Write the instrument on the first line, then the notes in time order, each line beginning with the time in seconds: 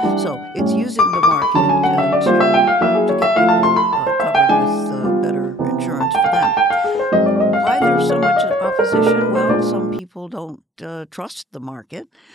upright piano
Already playing: F#5
0.03 E3 G3 D4
0.58 A2 G3 C#4
0.99 D6
1.13 C#6
1.23 D6
1.31 C#6
1.42 B5
1.54 D3 F#3 C#4 A5
1.69 G#5
1.83 F#5
1.98 E5
2.13 D5
2.26 G3 A#3 F4 C5
2.40 E5
2.54 G5
2.67 F5
2.81 F#3 A#3 E4 E5
2.95 G#4
3.09 C#5
3.22 E5
3.36 F3 A3 E4 F5
3.48 A5
3.63 C6
3.76 B5
3.93 A5
4.06 C5
4.20 E5
4.35 G5
4.49 E3 G#3 D4 G#5
5.03 G3 B3 F4
5.59 C3 E3 B3
6.00 A5
6.15 G5
6.24 F5
6.33 G5
6.43 A5
6.57 G5
6.70 F5
6.84 G#4
6.95 B4
6.99 C5
7.12 G#2 F#3 C4 D#5
7.26 D5
7.36 D5
7.40 D#5
7.53 F5
7.67 F#5
7.80 C#3 F3 A#3 F5
7.96 G#4
8.09 C#5
8.23 F5
8.36 D#5
8.51 C#5
8.64 C5
8.79 A#4
8.92 B2 A3 D4 A4
9.07 A#4
9.21 B4
9.35 C5
9.48 A#2 G#3 D4 D5